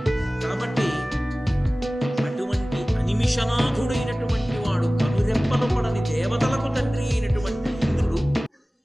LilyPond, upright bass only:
\new Staff \with { instrumentName = "Upright bass" } { \clef bass \time 4/4 \key a \mixolydian \tempo 4 = 85 b,,4. b,,8 fis,,8 r4. | a,,4. a,,4 a,,4 fis,,8 | a,,4. a,,4 fis,,8 e,,8 cis,8 | }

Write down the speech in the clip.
కాబట్టి అటువంటి అనిమిషనాథుడైనటువంటి వాడు కనురెప్పలు పడని దేవతలకు తండ్రి అయినటువంటి ఇంద్రుడు